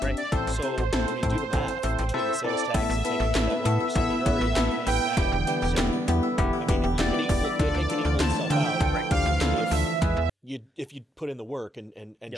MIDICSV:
0, 0, Header, 1, 7, 480
1, 0, Start_track
1, 0, Key_signature, 0, "minor"
1, 0, Tempo, 606061
1, 254, Time_signature, 4, 2, 24, 8
1, 8154, End_track
2, 0, Start_track
2, 0, Title_t, "Analog polysynth"
2, 0, Program_c, 0, 90
2, 0, Note_on_c, 0, 76, 96
2, 134, Note_on_c, 0, 74, 85
2, 145, Note_off_c, 0, 76, 0
2, 253, Note_on_c, 0, 72, 100
2, 257, Note_off_c, 0, 74, 0
2, 1696, Note_on_c, 0, 76, 91
2, 1902, Note_off_c, 0, 72, 0
2, 1918, Note_off_c, 0, 76, 0
2, 1938, Note_on_c, 0, 74, 81
2, 2178, Note_on_c, 0, 76, 115
2, 2183, Note_off_c, 0, 74, 0
2, 3127, Note_off_c, 0, 76, 0
2, 3137, Note_on_c, 0, 76, 101
2, 3368, Note_off_c, 0, 76, 0
2, 3377, Note_on_c, 0, 76, 110
2, 3857, Note_on_c, 0, 79, 108
2, 3870, Note_off_c, 0, 76, 0
2, 4544, Note_off_c, 0, 79, 0
2, 5539, Note_on_c, 0, 74, 98
2, 6007, Note_off_c, 0, 74, 0
2, 6017, Note_on_c, 0, 74, 115
2, 6464, Note_off_c, 0, 74, 0
2, 6497, Note_on_c, 0, 81, 112
2, 6735, Note_on_c, 0, 79, 113
2, 6743, Note_off_c, 0, 81, 0
2, 7216, Note_on_c, 0, 77, 109
2, 7229, Note_off_c, 0, 79, 0
2, 7695, Note_on_c, 0, 76, 108
2, 7709, Note_off_c, 0, 77, 0
2, 8154, Note_off_c, 0, 76, 0
2, 8154, End_track
3, 0, Start_track
3, 0, Title_t, "Harpsichord"
3, 0, Program_c, 1, 6
3, 2174, Note_on_c, 1, 57, 94
3, 2285, Note_off_c, 1, 57, 0
3, 2414, Note_on_c, 1, 59, 84
3, 2525, Note_off_c, 1, 59, 0
3, 2534, Note_on_c, 1, 69, 83
3, 2645, Note_off_c, 1, 69, 0
3, 2654, Note_on_c, 1, 64, 88
3, 2765, Note_off_c, 1, 64, 0
3, 2773, Note_on_c, 1, 71, 87
3, 2884, Note_off_c, 1, 71, 0
3, 2893, Note_on_c, 1, 69, 87
3, 3004, Note_off_c, 1, 69, 0
3, 3013, Note_on_c, 1, 76, 86
3, 3124, Note_off_c, 1, 76, 0
3, 3252, Note_on_c, 1, 64, 79
3, 3364, Note_off_c, 1, 64, 0
3, 3373, Note_on_c, 1, 59, 80
3, 3484, Note_off_c, 1, 59, 0
3, 3493, Note_on_c, 1, 69, 82
3, 3604, Note_off_c, 1, 69, 0
3, 3612, Note_on_c, 1, 64, 89
3, 3724, Note_off_c, 1, 64, 0
3, 3733, Note_on_c, 1, 71, 84
3, 3844, Note_off_c, 1, 71, 0
3, 3852, Note_on_c, 1, 69, 85
3, 3964, Note_off_c, 1, 69, 0
3, 3973, Note_on_c, 1, 76, 81
3, 4084, Note_off_c, 1, 76, 0
3, 4093, Note_on_c, 1, 55, 94
3, 4204, Note_off_c, 1, 55, 0
3, 4334, Note_on_c, 1, 62, 82
3, 4445, Note_off_c, 1, 62, 0
3, 4453, Note_on_c, 1, 67, 81
3, 4564, Note_off_c, 1, 67, 0
3, 4574, Note_on_c, 1, 64, 89
3, 4685, Note_off_c, 1, 64, 0
3, 4695, Note_on_c, 1, 74, 82
3, 4805, Note_off_c, 1, 74, 0
3, 4815, Note_on_c, 1, 67, 86
3, 4925, Note_off_c, 1, 67, 0
3, 4935, Note_on_c, 1, 76, 86
3, 5045, Note_off_c, 1, 76, 0
3, 5174, Note_on_c, 1, 64, 75
3, 5285, Note_off_c, 1, 64, 0
3, 5295, Note_on_c, 1, 62, 83
3, 5405, Note_off_c, 1, 62, 0
3, 5415, Note_on_c, 1, 67, 80
3, 5525, Note_off_c, 1, 67, 0
3, 5534, Note_on_c, 1, 64, 93
3, 5645, Note_off_c, 1, 64, 0
3, 5655, Note_on_c, 1, 74, 81
3, 5765, Note_off_c, 1, 74, 0
3, 5775, Note_on_c, 1, 67, 84
3, 5885, Note_off_c, 1, 67, 0
3, 5895, Note_on_c, 1, 76, 80
3, 6005, Note_off_c, 1, 76, 0
3, 6014, Note_on_c, 1, 53, 99
3, 6125, Note_off_c, 1, 53, 0
3, 6255, Note_on_c, 1, 62, 84
3, 6365, Note_off_c, 1, 62, 0
3, 6375, Note_on_c, 1, 65, 84
3, 6485, Note_off_c, 1, 65, 0
3, 6495, Note_on_c, 1, 64, 90
3, 6605, Note_off_c, 1, 64, 0
3, 6615, Note_on_c, 1, 74, 86
3, 6726, Note_off_c, 1, 74, 0
3, 6736, Note_on_c, 1, 65, 86
3, 6846, Note_off_c, 1, 65, 0
3, 6855, Note_on_c, 1, 76, 88
3, 6966, Note_off_c, 1, 76, 0
3, 7096, Note_on_c, 1, 64, 80
3, 7206, Note_off_c, 1, 64, 0
3, 7216, Note_on_c, 1, 62, 80
3, 7326, Note_off_c, 1, 62, 0
3, 7336, Note_on_c, 1, 65, 79
3, 7446, Note_off_c, 1, 65, 0
3, 7456, Note_on_c, 1, 64, 90
3, 7566, Note_off_c, 1, 64, 0
3, 7575, Note_on_c, 1, 74, 82
3, 7685, Note_off_c, 1, 74, 0
3, 7694, Note_on_c, 1, 65, 87
3, 7805, Note_off_c, 1, 65, 0
3, 7815, Note_on_c, 1, 76, 80
3, 7925, Note_off_c, 1, 76, 0
3, 7933, Note_on_c, 1, 56, 94
3, 8044, Note_off_c, 1, 56, 0
3, 8154, End_track
4, 0, Start_track
4, 0, Title_t, "Tine electric piano"
4, 0, Program_c, 2, 4
4, 13, Note_on_c, 2, 60, 74
4, 13, Note_on_c, 2, 62, 68
4, 14, Note_on_c, 2, 67, 81
4, 161, Note_off_c, 2, 60, 0
4, 161, Note_off_c, 2, 62, 0
4, 162, Note_off_c, 2, 67, 0
4, 252, Note_on_c, 2, 60, 100
4, 253, Note_on_c, 2, 64, 89
4, 253, Note_on_c, 2, 69, 103
4, 401, Note_off_c, 2, 60, 0
4, 401, Note_off_c, 2, 64, 0
4, 401, Note_off_c, 2, 69, 0
4, 494, Note_on_c, 2, 64, 66
4, 494, Note_on_c, 2, 69, 81
4, 495, Note_on_c, 2, 60, 72
4, 642, Note_off_c, 2, 60, 0
4, 642, Note_off_c, 2, 64, 0
4, 642, Note_off_c, 2, 69, 0
4, 734, Note_on_c, 2, 64, 88
4, 734, Note_on_c, 2, 69, 102
4, 735, Note_on_c, 2, 60, 90
4, 882, Note_off_c, 2, 60, 0
4, 882, Note_off_c, 2, 64, 0
4, 882, Note_off_c, 2, 69, 0
4, 973, Note_on_c, 2, 60, 88
4, 973, Note_on_c, 2, 64, 82
4, 973, Note_on_c, 2, 69, 93
4, 1121, Note_off_c, 2, 60, 0
4, 1121, Note_off_c, 2, 64, 0
4, 1121, Note_off_c, 2, 69, 0
4, 1214, Note_on_c, 2, 60, 87
4, 1214, Note_on_c, 2, 64, 79
4, 1214, Note_on_c, 2, 69, 97
4, 1361, Note_off_c, 2, 60, 0
4, 1362, Note_off_c, 2, 64, 0
4, 1362, Note_off_c, 2, 69, 0
4, 1452, Note_on_c, 2, 64, 79
4, 1452, Note_on_c, 2, 69, 98
4, 1453, Note_on_c, 2, 60, 87
4, 1453, Note_on_c, 2, 76, 71
4, 1565, Note_off_c, 2, 76, 0
4, 1574, Note_on_c, 2, 79, 69
4, 1601, Note_off_c, 2, 60, 0
4, 1601, Note_off_c, 2, 64, 0
4, 1601, Note_off_c, 2, 69, 0
4, 1685, Note_off_c, 2, 79, 0
4, 1694, Note_on_c, 2, 60, 111
4, 1694, Note_on_c, 2, 64, 101
4, 1694, Note_on_c, 2, 81, 72
4, 1695, Note_on_c, 2, 69, 118
4, 1842, Note_off_c, 2, 60, 0
4, 1842, Note_off_c, 2, 64, 0
4, 1842, Note_off_c, 2, 69, 0
4, 1917, Note_off_c, 2, 81, 0
4, 1934, Note_on_c, 2, 60, 90
4, 1934, Note_on_c, 2, 64, 81
4, 1934, Note_on_c, 2, 69, 99
4, 1934, Note_on_c, 2, 81, 72
4, 2082, Note_off_c, 2, 60, 0
4, 2082, Note_off_c, 2, 64, 0
4, 2082, Note_off_c, 2, 69, 0
4, 2157, Note_off_c, 2, 81, 0
4, 2174, Note_on_c, 2, 59, 99
4, 2174, Note_on_c, 2, 64, 90
4, 2174, Note_on_c, 2, 69, 111
4, 2322, Note_off_c, 2, 59, 0
4, 2322, Note_off_c, 2, 64, 0
4, 2322, Note_off_c, 2, 69, 0
4, 2412, Note_on_c, 2, 69, 85
4, 2413, Note_on_c, 2, 59, 76
4, 2413, Note_on_c, 2, 64, 70
4, 2561, Note_off_c, 2, 59, 0
4, 2561, Note_off_c, 2, 64, 0
4, 2561, Note_off_c, 2, 69, 0
4, 2654, Note_on_c, 2, 59, 76
4, 2654, Note_on_c, 2, 64, 72
4, 2654, Note_on_c, 2, 69, 86
4, 2802, Note_off_c, 2, 59, 0
4, 2802, Note_off_c, 2, 64, 0
4, 2802, Note_off_c, 2, 69, 0
4, 2895, Note_on_c, 2, 59, 91
4, 2895, Note_on_c, 2, 69, 104
4, 2896, Note_on_c, 2, 64, 85
4, 3042, Note_off_c, 2, 59, 0
4, 3042, Note_off_c, 2, 69, 0
4, 3043, Note_off_c, 2, 64, 0
4, 3134, Note_on_c, 2, 59, 101
4, 3135, Note_on_c, 2, 64, 92
4, 3135, Note_on_c, 2, 69, 110
4, 3282, Note_off_c, 2, 59, 0
4, 3282, Note_off_c, 2, 64, 0
4, 3282, Note_off_c, 2, 69, 0
4, 3374, Note_on_c, 2, 64, 74
4, 3374, Note_on_c, 2, 71, 90
4, 3375, Note_on_c, 2, 59, 79
4, 3522, Note_off_c, 2, 59, 0
4, 3522, Note_off_c, 2, 64, 0
4, 3522, Note_off_c, 2, 71, 0
4, 3614, Note_on_c, 2, 59, 102
4, 3614, Note_on_c, 2, 64, 91
4, 3614, Note_on_c, 2, 69, 104
4, 3762, Note_off_c, 2, 59, 0
4, 3762, Note_off_c, 2, 64, 0
4, 3762, Note_off_c, 2, 69, 0
4, 3854, Note_on_c, 2, 59, 81
4, 3854, Note_on_c, 2, 64, 73
4, 3854, Note_on_c, 2, 71, 88
4, 4002, Note_off_c, 2, 59, 0
4, 4002, Note_off_c, 2, 64, 0
4, 4002, Note_off_c, 2, 71, 0
4, 4094, Note_on_c, 2, 59, 99
4, 4094, Note_on_c, 2, 64, 95
4, 4094, Note_on_c, 2, 67, 110
4, 4242, Note_off_c, 2, 59, 0
4, 4242, Note_off_c, 2, 64, 0
4, 4242, Note_off_c, 2, 67, 0
4, 4335, Note_on_c, 2, 59, 74
4, 4335, Note_on_c, 2, 64, 70
4, 4335, Note_on_c, 2, 67, 84
4, 4482, Note_off_c, 2, 59, 0
4, 4482, Note_off_c, 2, 64, 0
4, 4482, Note_off_c, 2, 67, 0
4, 4572, Note_on_c, 2, 67, 102
4, 4573, Note_on_c, 2, 59, 91
4, 4574, Note_on_c, 2, 64, 86
4, 4721, Note_off_c, 2, 59, 0
4, 4721, Note_off_c, 2, 67, 0
4, 4722, Note_off_c, 2, 64, 0
4, 4815, Note_on_c, 2, 59, 93
4, 4815, Note_on_c, 2, 64, 87
4, 4815, Note_on_c, 2, 67, 101
4, 4962, Note_off_c, 2, 59, 0
4, 4962, Note_off_c, 2, 64, 0
4, 4962, Note_off_c, 2, 67, 0
4, 5054, Note_on_c, 2, 64, 108
4, 5054, Note_on_c, 2, 67, 127
4, 5055, Note_on_c, 2, 59, 123
4, 5202, Note_off_c, 2, 59, 0
4, 5202, Note_off_c, 2, 64, 0
4, 5202, Note_off_c, 2, 67, 0
4, 5294, Note_on_c, 2, 59, 97
4, 5294, Note_on_c, 2, 64, 84
4, 5294, Note_on_c, 2, 67, 106
4, 5442, Note_off_c, 2, 59, 0
4, 5442, Note_off_c, 2, 64, 0
4, 5442, Note_off_c, 2, 67, 0
4, 5534, Note_on_c, 2, 59, 100
4, 5534, Note_on_c, 2, 64, 91
4, 5534, Note_on_c, 2, 67, 107
4, 5682, Note_off_c, 2, 59, 0
4, 5682, Note_off_c, 2, 64, 0
4, 5682, Note_off_c, 2, 67, 0
4, 5775, Note_on_c, 2, 59, 81
4, 5775, Note_on_c, 2, 64, 74
4, 5775, Note_on_c, 2, 67, 88
4, 5922, Note_off_c, 2, 59, 0
4, 5922, Note_off_c, 2, 64, 0
4, 5922, Note_off_c, 2, 67, 0
4, 6013, Note_on_c, 2, 65, 94
4, 6014, Note_on_c, 2, 62, 107
4, 6014, Note_on_c, 2, 69, 113
4, 6161, Note_off_c, 2, 62, 0
4, 6161, Note_off_c, 2, 65, 0
4, 6162, Note_off_c, 2, 69, 0
4, 6253, Note_on_c, 2, 69, 86
4, 6254, Note_on_c, 2, 62, 79
4, 6254, Note_on_c, 2, 65, 71
4, 6401, Note_off_c, 2, 69, 0
4, 6402, Note_off_c, 2, 62, 0
4, 6402, Note_off_c, 2, 65, 0
4, 6496, Note_on_c, 2, 62, 76
4, 6496, Note_on_c, 2, 65, 71
4, 6496, Note_on_c, 2, 72, 85
4, 6642, Note_off_c, 2, 62, 0
4, 6642, Note_off_c, 2, 72, 0
4, 6643, Note_off_c, 2, 65, 0
4, 6734, Note_on_c, 2, 62, 78
4, 6734, Note_on_c, 2, 65, 72
4, 6734, Note_on_c, 2, 69, 88
4, 6882, Note_off_c, 2, 62, 0
4, 6882, Note_off_c, 2, 65, 0
4, 6882, Note_off_c, 2, 69, 0
4, 6973, Note_on_c, 2, 62, 100
4, 6973, Note_on_c, 2, 65, 92
4, 6973, Note_on_c, 2, 69, 112
4, 7121, Note_off_c, 2, 62, 0
4, 7121, Note_off_c, 2, 65, 0
4, 7121, Note_off_c, 2, 69, 0
4, 7212, Note_on_c, 2, 62, 78
4, 7212, Note_on_c, 2, 65, 73
4, 7212, Note_on_c, 2, 67, 87
4, 7361, Note_off_c, 2, 62, 0
4, 7361, Note_off_c, 2, 65, 0
4, 7361, Note_off_c, 2, 67, 0
4, 7453, Note_on_c, 2, 65, 89
4, 7453, Note_on_c, 2, 69, 111
4, 7454, Note_on_c, 2, 62, 99
4, 7601, Note_off_c, 2, 62, 0
4, 7601, Note_off_c, 2, 65, 0
4, 7601, Note_off_c, 2, 69, 0
4, 7693, Note_on_c, 2, 65, 74
4, 7694, Note_on_c, 2, 62, 77
4, 7694, Note_on_c, 2, 69, 87
4, 7841, Note_off_c, 2, 65, 0
4, 7842, Note_off_c, 2, 62, 0
4, 7842, Note_off_c, 2, 69, 0
4, 7933, Note_on_c, 2, 64, 104
4, 7934, Note_on_c, 2, 68, 94
4, 7934, Note_on_c, 2, 71, 113
4, 8081, Note_off_c, 2, 64, 0
4, 8082, Note_off_c, 2, 68, 0
4, 8082, Note_off_c, 2, 71, 0
4, 8154, End_track
5, 0, Start_track
5, 0, Title_t, "Analog synth pad"
5, 0, Program_c, 3, 89
5, 2171, Note_on_c, 3, 57, 78
5, 2172, Note_on_c, 3, 59, 70
5, 4073, Note_off_c, 3, 57, 0
5, 4074, Note_off_c, 3, 59, 0
5, 4093, Note_on_c, 3, 52, 71
5, 4094, Note_on_c, 3, 50, 77
5, 4094, Note_on_c, 3, 55, 69
5, 4095, Note_on_c, 3, 59, 73
5, 5995, Note_off_c, 3, 55, 0
5, 5995, Note_off_c, 3, 59, 0
5, 6017, Note_on_c, 3, 53, 69
5, 6018, Note_on_c, 3, 57, 74
5, 7902, Note_off_c, 3, 50, 0
5, 7916, Note_off_c, 3, 53, 0
5, 7917, Note_off_c, 3, 57, 0
5, 7934, Note_on_c, 3, 56, 72
5, 7934, Note_on_c, 3, 59, 84
5, 8154, Note_off_c, 3, 52, 0
5, 8154, Note_off_c, 3, 56, 0
5, 8154, Note_off_c, 3, 59, 0
5, 8154, End_track
6, 0, Start_track
6, 0, Title_t, "FM bass"
6, 0, Program_c, 4, 39
6, 14, Note_on_c, 4, 31, 93
6, 115, Note_off_c, 4, 31, 0
6, 254, Note_on_c, 4, 33, 109
6, 355, Note_off_c, 4, 33, 0
6, 374, Note_on_c, 4, 33, 99
6, 475, Note_off_c, 4, 33, 0
6, 615, Note_on_c, 4, 33, 103
6, 715, Note_off_c, 4, 33, 0
6, 734, Note_on_c, 4, 33, 91
6, 835, Note_off_c, 4, 33, 0
6, 972, Note_on_c, 4, 45, 104
6, 1074, Note_off_c, 4, 45, 0
6, 1212, Note_on_c, 4, 33, 108
6, 1314, Note_off_c, 4, 33, 0
6, 1454, Note_on_c, 4, 33, 106
6, 1555, Note_off_c, 4, 33, 0
6, 1575, Note_on_c, 4, 33, 100
6, 1676, Note_off_c, 4, 33, 0
6, 2173, Note_on_c, 4, 33, 113
6, 2274, Note_off_c, 4, 33, 0
6, 2293, Note_on_c, 4, 33, 106
6, 2395, Note_off_c, 4, 33, 0
6, 2533, Note_on_c, 4, 33, 105
6, 2634, Note_off_c, 4, 33, 0
6, 2653, Note_on_c, 4, 33, 106
6, 2754, Note_off_c, 4, 33, 0
6, 2893, Note_on_c, 4, 45, 107
6, 2994, Note_off_c, 4, 45, 0
6, 3132, Note_on_c, 4, 33, 105
6, 3234, Note_off_c, 4, 33, 0
6, 3373, Note_on_c, 4, 33, 99
6, 3475, Note_off_c, 4, 33, 0
6, 3493, Note_on_c, 4, 33, 97
6, 3595, Note_off_c, 4, 33, 0
6, 3613, Note_on_c, 4, 33, 104
6, 3715, Note_off_c, 4, 33, 0
6, 3854, Note_on_c, 4, 33, 95
6, 3955, Note_off_c, 4, 33, 0
6, 4094, Note_on_c, 4, 28, 113
6, 4195, Note_off_c, 4, 28, 0
6, 4213, Note_on_c, 4, 28, 106
6, 4314, Note_off_c, 4, 28, 0
6, 4453, Note_on_c, 4, 28, 101
6, 4555, Note_off_c, 4, 28, 0
6, 4574, Note_on_c, 4, 28, 102
6, 4675, Note_off_c, 4, 28, 0
6, 4815, Note_on_c, 4, 40, 105
6, 4916, Note_off_c, 4, 40, 0
6, 5053, Note_on_c, 4, 28, 108
6, 5155, Note_off_c, 4, 28, 0
6, 5294, Note_on_c, 4, 28, 102
6, 5395, Note_off_c, 4, 28, 0
6, 5415, Note_on_c, 4, 28, 95
6, 5516, Note_off_c, 4, 28, 0
6, 5534, Note_on_c, 4, 28, 110
6, 5635, Note_off_c, 4, 28, 0
6, 5775, Note_on_c, 4, 28, 104
6, 5876, Note_off_c, 4, 28, 0
6, 6014, Note_on_c, 4, 38, 120
6, 6115, Note_off_c, 4, 38, 0
6, 6132, Note_on_c, 4, 38, 104
6, 6234, Note_off_c, 4, 38, 0
6, 6373, Note_on_c, 4, 38, 101
6, 6475, Note_off_c, 4, 38, 0
6, 6493, Note_on_c, 4, 38, 98
6, 6595, Note_off_c, 4, 38, 0
6, 6733, Note_on_c, 4, 50, 102
6, 6835, Note_off_c, 4, 50, 0
6, 6973, Note_on_c, 4, 38, 116
6, 7074, Note_off_c, 4, 38, 0
6, 7214, Note_on_c, 4, 38, 103
6, 7315, Note_off_c, 4, 38, 0
6, 7331, Note_on_c, 4, 38, 94
6, 7434, Note_off_c, 4, 38, 0
6, 7451, Note_on_c, 4, 38, 106
6, 7554, Note_off_c, 4, 38, 0
6, 7691, Note_on_c, 4, 38, 100
6, 7794, Note_off_c, 4, 38, 0
6, 7934, Note_on_c, 4, 40, 115
6, 8035, Note_off_c, 4, 40, 0
6, 8052, Note_on_c, 4, 40, 99
6, 8154, Note_off_c, 4, 40, 0
6, 8154, End_track
7, 0, Start_track
7, 0, Title_t, "Drums"
7, 15, Note_on_c, 9, 42, 74
7, 94, Note_off_c, 9, 42, 0
7, 135, Note_on_c, 9, 42, 55
7, 214, Note_off_c, 9, 42, 0
7, 254, Note_on_c, 9, 36, 113
7, 255, Note_on_c, 9, 42, 81
7, 333, Note_off_c, 9, 36, 0
7, 334, Note_off_c, 9, 42, 0
7, 375, Note_on_c, 9, 42, 52
7, 454, Note_off_c, 9, 42, 0
7, 494, Note_on_c, 9, 42, 68
7, 574, Note_off_c, 9, 42, 0
7, 616, Note_on_c, 9, 42, 51
7, 695, Note_off_c, 9, 42, 0
7, 734, Note_on_c, 9, 38, 111
7, 735, Note_on_c, 9, 42, 73
7, 813, Note_off_c, 9, 38, 0
7, 814, Note_off_c, 9, 42, 0
7, 855, Note_on_c, 9, 42, 57
7, 934, Note_off_c, 9, 42, 0
7, 973, Note_on_c, 9, 36, 97
7, 975, Note_on_c, 9, 42, 83
7, 1052, Note_off_c, 9, 36, 0
7, 1054, Note_off_c, 9, 42, 0
7, 1092, Note_on_c, 9, 42, 49
7, 1171, Note_off_c, 9, 42, 0
7, 1211, Note_on_c, 9, 42, 74
7, 1212, Note_on_c, 9, 36, 90
7, 1290, Note_off_c, 9, 42, 0
7, 1291, Note_off_c, 9, 36, 0
7, 1333, Note_on_c, 9, 42, 56
7, 1412, Note_off_c, 9, 42, 0
7, 1451, Note_on_c, 9, 42, 82
7, 1531, Note_off_c, 9, 42, 0
7, 1573, Note_on_c, 9, 42, 59
7, 1652, Note_off_c, 9, 42, 0
7, 2173, Note_on_c, 9, 36, 121
7, 2173, Note_on_c, 9, 42, 90
7, 2173, Note_on_c, 9, 49, 100
7, 2252, Note_off_c, 9, 36, 0
7, 2252, Note_off_c, 9, 42, 0
7, 2252, Note_off_c, 9, 49, 0
7, 2414, Note_on_c, 9, 42, 73
7, 2493, Note_off_c, 9, 42, 0
7, 2653, Note_on_c, 9, 38, 112
7, 2653, Note_on_c, 9, 39, 94
7, 2654, Note_on_c, 9, 42, 78
7, 2732, Note_off_c, 9, 38, 0
7, 2732, Note_off_c, 9, 39, 0
7, 2733, Note_off_c, 9, 42, 0
7, 2895, Note_on_c, 9, 42, 86
7, 2974, Note_off_c, 9, 42, 0
7, 3132, Note_on_c, 9, 36, 98
7, 3133, Note_on_c, 9, 42, 77
7, 3211, Note_off_c, 9, 36, 0
7, 3212, Note_off_c, 9, 42, 0
7, 3373, Note_on_c, 9, 36, 90
7, 3374, Note_on_c, 9, 42, 89
7, 3452, Note_off_c, 9, 36, 0
7, 3453, Note_off_c, 9, 42, 0
7, 3614, Note_on_c, 9, 38, 125
7, 3614, Note_on_c, 9, 39, 100
7, 3614, Note_on_c, 9, 42, 73
7, 3693, Note_off_c, 9, 42, 0
7, 3694, Note_off_c, 9, 38, 0
7, 3694, Note_off_c, 9, 39, 0
7, 3855, Note_on_c, 9, 46, 74
7, 3934, Note_off_c, 9, 46, 0
7, 4094, Note_on_c, 9, 36, 122
7, 4095, Note_on_c, 9, 42, 88
7, 4173, Note_off_c, 9, 36, 0
7, 4174, Note_off_c, 9, 42, 0
7, 4334, Note_on_c, 9, 42, 72
7, 4413, Note_off_c, 9, 42, 0
7, 4574, Note_on_c, 9, 38, 113
7, 4574, Note_on_c, 9, 39, 95
7, 4575, Note_on_c, 9, 42, 76
7, 4653, Note_off_c, 9, 38, 0
7, 4653, Note_off_c, 9, 39, 0
7, 4654, Note_off_c, 9, 42, 0
7, 4816, Note_on_c, 9, 42, 84
7, 4895, Note_off_c, 9, 42, 0
7, 5053, Note_on_c, 9, 36, 98
7, 5055, Note_on_c, 9, 42, 75
7, 5133, Note_off_c, 9, 36, 0
7, 5134, Note_off_c, 9, 42, 0
7, 5294, Note_on_c, 9, 36, 95
7, 5295, Note_on_c, 9, 42, 85
7, 5373, Note_off_c, 9, 36, 0
7, 5374, Note_off_c, 9, 42, 0
7, 5536, Note_on_c, 9, 38, 117
7, 5536, Note_on_c, 9, 39, 99
7, 5536, Note_on_c, 9, 42, 72
7, 5615, Note_off_c, 9, 42, 0
7, 5616, Note_off_c, 9, 38, 0
7, 5616, Note_off_c, 9, 39, 0
7, 5775, Note_on_c, 9, 36, 85
7, 5776, Note_on_c, 9, 46, 78
7, 5854, Note_off_c, 9, 36, 0
7, 5855, Note_off_c, 9, 46, 0
7, 6015, Note_on_c, 9, 36, 115
7, 6016, Note_on_c, 9, 42, 89
7, 6094, Note_off_c, 9, 36, 0
7, 6095, Note_off_c, 9, 42, 0
7, 6254, Note_on_c, 9, 42, 74
7, 6334, Note_off_c, 9, 42, 0
7, 6494, Note_on_c, 9, 38, 114
7, 6494, Note_on_c, 9, 39, 97
7, 6496, Note_on_c, 9, 42, 77
7, 6574, Note_off_c, 9, 38, 0
7, 6574, Note_off_c, 9, 39, 0
7, 6575, Note_off_c, 9, 42, 0
7, 6736, Note_on_c, 9, 42, 86
7, 6816, Note_off_c, 9, 42, 0
7, 6973, Note_on_c, 9, 36, 97
7, 6974, Note_on_c, 9, 42, 75
7, 7052, Note_off_c, 9, 36, 0
7, 7053, Note_off_c, 9, 42, 0
7, 7214, Note_on_c, 9, 36, 94
7, 7214, Note_on_c, 9, 42, 87
7, 7293, Note_off_c, 9, 36, 0
7, 7293, Note_off_c, 9, 42, 0
7, 7454, Note_on_c, 9, 42, 72
7, 7455, Note_on_c, 9, 38, 117
7, 7455, Note_on_c, 9, 39, 97
7, 7533, Note_off_c, 9, 42, 0
7, 7534, Note_off_c, 9, 38, 0
7, 7534, Note_off_c, 9, 39, 0
7, 7694, Note_on_c, 9, 46, 76
7, 7773, Note_off_c, 9, 46, 0
7, 7934, Note_on_c, 9, 36, 119
7, 7935, Note_on_c, 9, 42, 86
7, 8013, Note_off_c, 9, 36, 0
7, 8014, Note_off_c, 9, 42, 0
7, 8154, End_track
0, 0, End_of_file